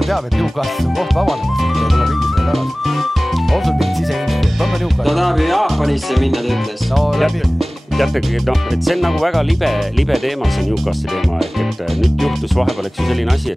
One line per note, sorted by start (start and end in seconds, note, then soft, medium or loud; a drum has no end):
0.00 0.14 D2 loud
0.00 snare loud
0.17 muted clean electric guitar stroke soft
0.17 closed hi-hat medium
0.32 0.46 A2 loud
0.32 0.48 D4 medium
0.32 0.48 G4 medium
0.32 0.47 C5 medium
0.32 kick medium
0.32 closed hi-hat medium
0.48 muted clean electric guitar stroke soft
0.48 closed hi-hat soft
0.63 0.79 D4 medium
0.63 0.80 G4 medium
0.63 0.79 C5 medium
0.63 0.72 E5 loud
0.63 muted picked electric bass stroke soft
0.63 closed hi-hat loud
0.79 0.93 E2 loud
0.79 muted clean electric guitar stroke medium
0.79 closed hi-hat medium
0.86 1.05 G5 medium
0.95 1.08 D4 medium
0.95 1.08 G4 medium
0.95 1.09 C5 medium
0.95 closed hi-hat medium
1.08 1.25 C2 medium
1.08 1.29 G5 medium
1.08 kick loud
1.08 closed hi-hat medium
1.27 1.50 A5 loud
1.27 muted clean electric guitar stroke soft
1.27 snare loud
1.42 1.57 C2 medium
1.42 muted clean electric guitar stroke medium
1.42 closed hi-hat soft
1.48 1.71 C6 loud
1.58 1.73 E2 loud
1.58 1.71 D4 medium
1.58 1.71 G4 medium
1.58 1.72 C5 medium
1.58 closed hi-hat medium
1.69 1.89 D6 loud
1.74 1.88 D#2 loud
1.74 1.88 D4 medium
1.74 1.87 G4 medium
1.74 1.87 C5 medium
1.74 snare soft
1.74 closed hi-hat medium
1.90 2.31 D2 loud
1.90 2.06 C4 medium
1.90 2.07 F#4 medium
1.90 2.05 B4 medium
1.90 2.13 E6 loud
1.90 kick loud
1.90 closed hi-hat loud
2.06 muted clean electric guitar stroke medium
2.06 closed hi-hat medium
2.12 2.34 D6 loud
2.22 muted clean electric guitar stroke medium
2.22 closed hi-hat medium
2.33 2.56 E6 medium
2.37 2.51 E2 medium
2.37 2.51 C4 medium
2.37 2.51 F#4 medium
2.37 2.50 B4 medium
2.37 kick loud
2.37 closed hi-hat medium
2.54 2.67 C3 loud
2.54 2.76 C6 medium
2.54 snare loud
2.69 muted clean electric guitar stroke medium
2.69 closed hi-hat medium
2.74 2.94 D6 loud
2.84 2.99 D3 medium
2.84 3.05 C4 medium
2.84 3.01 F#4 medium
2.84 3.00 B4 medium
2.84 open hi-hat medium
2.95 3.17 D6 loud
3.01 muted clean electric guitar stroke soft
3.01 closed hi-hat soft
3.16 3.33 C4 medium
3.16 3.33 F#4 loud
3.16 3.32 B4 loud
3.16 3.39 C6 medium
3.16 muted picked electric bass stroke soft
3.16 kick medium
3.16 snare soft
3.16 closed hi-hat loud
3.32 3.46 E2 medium
3.32 muted clean electric guitar stroke soft
3.32 closed hi-hat soft
3.38 3.58 A5 loud
3.48 3.61 C4 medium
3.48 3.61 F#4 medium
3.48 3.61 B4 medium
3.48 kick medium
3.48 closed hi-hat medium
3.59 3.79 F#5 medium
3.64 3.78 D2 medium
3.64 muted clean electric guitar stroke medium
3.64 closed hi-hat medium
3.80 3.94 F#2 medium
3.80 4.00 F#5 medium
3.80 muted clean electric guitar stroke soft
3.80 snare loud
3.96 4.09 E2 medium
3.96 muted clean electric guitar stroke soft
3.96 closed hi-hat soft
4.01 4.40 D5 medium
4.11 4.24 C4 medium
4.11 4.25 F#4 medium
4.11 4.25 B4 medium
4.11 closed hi-hat medium
4.27 4.41 D2 loud
4.27 4.41 C4 medium
4.27 4.40 F#4 medium
4.27 4.40 B4 medium
4.27 snare soft
4.27 closed hi-hat medium
4.43 4.84 A1 loud
4.43 muted clean electric guitar stroke soft
4.43 kick loud
4.43 crash loud
4.59 4.75 D4 medium
4.59 4.75 G4 medium
4.59 4.75 C5 medium
4.59 closed hi-hat medium
4.75 muted clean electric guitar stroke soft
4.75 closed hi-hat medium
4.91 5.04 C2 loud
4.91 muted clean electric guitar stroke medium
4.91 kick loud
4.91 closed hi-hat medium
5.07 5.34 C2 loud
5.07 snare loud
5.23 muted clean electric guitar stroke medium
5.23 closed hi-hat medium
5.38 5.54 D4 medium
5.38 5.55 G4 medium
5.38 5.54 C5 medium
5.38 kick medium
5.38 open hi-hat medium
5.54 muted clean electric guitar stroke soft
5.54 closed hi-hat medium
5.69 5.97 D2 medium
5.69 snare soft
5.69 closed hi-hat loud
5.85 muted clean electric guitar stroke soft
5.85 closed hi-hat medium
6.01 6.22 D4 medium
6.01 6.18 G4 medium
6.01 6.18 D5 medium
6.01 closed hi-hat medium
6.17 6.31 E2 medium
6.17 muted clean electric guitar stroke medium
6.17 kick loud
6.17 closed hi-hat medium
6.33 muted clean electric guitar stroke soft
6.33 snare loud
6.49 6.63 A2 medium
6.49 6.65 D4 medium
6.49 6.65 G4 medium
6.49 6.66 C5 loud
6.49 closed hi-hat soft
6.64 muted clean electric guitar stroke soft
6.64 closed hi-hat medium
6.80 6.94 A#1 medium
6.80 muted clean electric guitar stroke soft
6.80 snare soft
6.80 closed hi-hat medium
6.96 7.38 A1 loud
6.96 muted clean electric guitar stroke soft
6.96 kick loud
6.96 closed hi-hat loud
7.13 7.28 D4 medium
7.13 7.29 G4 medium
7.13 7.28 C5 medium
7.13 closed hi-hat medium
7.28 muted clean electric guitar stroke soft
7.28 closed hi-hat medium
7.44 7.58 E2 medium
7.44 muted clean electric guitar stroke soft
7.44 kick medium
7.44 closed hi-hat medium
7.61 snare loud
7.76 muted clean electric guitar stroke medium
7.76 closed hi-hat medium
7.91 8.19 D2 medium
7.91 8.07 D4 medium
7.91 8.07 G4 medium
7.91 8.06 C5 loud
7.91 open hi-hat medium
8.07 muted clean electric guitar stroke soft
8.07 closed hi-hat medium
8.23 8.51 C2 medium
8.23 snare soft
8.23 closed hi-hat loud
8.39 muted clean electric guitar stroke soft
8.39 closed hi-hat medium
8.54 8.71 D4 medium
8.54 8.70 G4 medium
8.54 8.70 D5 loud
8.54 kick loud
8.54 closed hi-hat medium
8.70 8.84 E2 medium
8.70 muted clean electric guitar stroke soft
8.70 closed hi-hat medium
8.87 muted picked electric bass stroke medium
8.87 muted clean electric guitar stroke soft
8.87 snare loud
9.02 9.16 E2 medium
9.02 9.17 D4 medium
9.02 9.18 G4 medium
9.02 9.18 C5 loud
9.02 closed hi-hat soft
9.18 muted clean electric guitar stroke soft
9.18 closed hi-hat medium
9.34 9.50 A#1 medium
9.34 muted clean electric guitar stroke medium
9.34 closed hi-hat medium
9.50 9.91 A1 loud
9.50 muted clean electric guitar stroke soft
9.50 kick loud
9.50 closed hi-hat loud
9.66 9.81 D4 medium
9.66 9.81 G4 medium
9.66 9.81 C5 medium
9.66 closed hi-hat medium
9.82 muted clean electric guitar stroke soft
9.82 closed hi-hat medium
9.97 10.11 C2 loud
9.97 muted clean electric guitar stroke medium
9.97 kick medium
9.97 closed hi-hat medium
10.14 snare loud
10.29 muted clean electric guitar stroke soft
10.29 closed hi-hat medium
10.44 10.72 C2 medium
10.44 10.60 D4 medium
10.44 10.59 G4 loud
10.44 10.58 C5 loud
10.44 kick medium
10.44 open hi-hat medium
10.60 muted clean electric guitar stroke soft
10.60 closed hi-hat soft
10.77 11.04 D2 medium
10.77 closed hi-hat medium
10.91 muted clean electric guitar stroke soft
10.91 closed hi-hat soft
11.07 11.24 D4 medium
11.07 11.23 G4 medium
11.07 11.22 D5 medium
11.07 closed hi-hat medium
11.23 11.38 E2 medium
11.23 muted clean electric guitar stroke medium
11.23 kick loud
11.23 closed hi-hat medium
11.40 muted clean electric guitar stroke soft
11.40 snare loud
11.54 11.70 A2 loud
11.54 11.70 D4 medium
11.54 11.70 G4 medium
11.54 11.71 C5 medium
11.54 closed hi-hat soft
11.71 muted clean electric guitar stroke soft
11.71 closed hi-hat medium
11.87 12.02 D#2 medium
11.87 muted clean electric guitar stroke soft
11.87 snare soft
11.87 closed hi-hat medium
12.03 12.45 D2 medium
12.03 muted clean electric guitar stroke soft
12.03 kick loud
12.03 closed hi-hat loud
12.19 12.34 C4 medium
12.19 12.34 F#4 medium
12.19 12.34 B4 loud
12.19 closed hi-hat medium
12.35 muted clean electric guitar stroke soft
12.35 closed hi-hat medium
12.51 12.65 F#2 medium
12.51 muted clean electric guitar stroke medium
12.51 kick medium
12.51 closed hi-hat medium
12.68 snare loud
12.83 muted clean electric guitar stroke soft
12.83 closed hi-hat medium
12.98 13.30 E2 medium
12.98 13.14 C4 medium
12.98 13.13 F#4 medium
12.98 13.12 B4 loud
12.98 open hi-hat medium
13.14 muted clean electric guitar stroke soft
13.14 closed hi-hat soft
13.30 13.49 D2 medium
13.30 kick medium
13.30 snare soft
13.30 closed hi-hat loud
13.46 muted clean electric guitar stroke soft